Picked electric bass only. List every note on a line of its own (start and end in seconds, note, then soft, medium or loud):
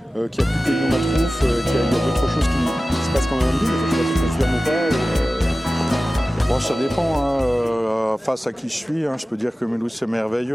0.40 0.61 A1 loud
0.89 1.11 A1 medium
1.40 1.51 C#2 medium
1.65 1.86 C#2 medium
1.90 2.11 A1 medium
2.27 2.38 A1 medium
2.41 2.62 E2 medium
2.90 3.11 E2 medium
3.41 4.04 E2 medium
4.15 4.37 E2 medium
4.40 4.62 A1 loud
4.90 5.12 A1 medium
5.40 5.51 E2 medium
5.66 5.87 E2 medium
5.90 6.11 A1 medium
6.28 6.38 A1 medium
6.40 6.61 G#1 medium
6.90 7.11 G#1 medium
7.39 7.81 G#1 medium
7.87 8.10 F#1 medium
8.13 8.36 G#1 medium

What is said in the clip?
qu'il n'y a plus que le Noumatrouf, qu'il y a, d'autres choses qui, se passent quand même à Mulhouse. Enfin, je sais pas si tu confirmes ou pas. Bon, ça dépend hein, euh, face à qui je suis. Hein. je peux dire que Mulhouse c'est merveilleux.